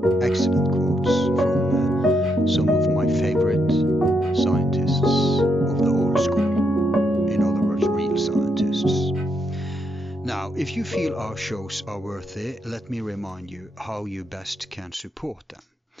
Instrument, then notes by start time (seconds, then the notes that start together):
upright piano
0.03 F#2 A#4
0.22 F#3
0.39 A#3 C#4
0.56 C#3
0.73 F#3
0.89 C#3
1.06 A#3 C#4 B4
1.23 F#3
1.38 C#5
1.55 C#3
1.71 A#3 C#4
1.88 F#3
2.04 F#2 D#5
2.21 F#3
2.37 A#3 D#4
2.54 D#3
2.68 F#3 D#5
2.87 D#3
3.02 A#3 D#4
3.19 F#3
3.35 A#4
3.53 D#3
3.68 A#3 D#4
3.87 F#3
4.01 F#2 F#4
4.21 F#3
4.37 A#3 C#4
4.53 C#3
4.71 F#3
4.88 C#3
5.03 A#3 C#4 G#4
5.22 F#3
5.38 A#4
5.61 C#3
5.79 A#3 C#4
5.97 F#3
6.15 F2 C#5
6.37 G#3
6.56 G#3 C#4
6.76 F3
6.94 G#3 C#5
7.17 F3
7.38 G#3 C#4
7.62 G#3
7.82 G#4
8.10 F3
8.35 G#3 C#4
8.59 G#3
8.83 F#2 C#3 F#4
10.91 A#4 C#5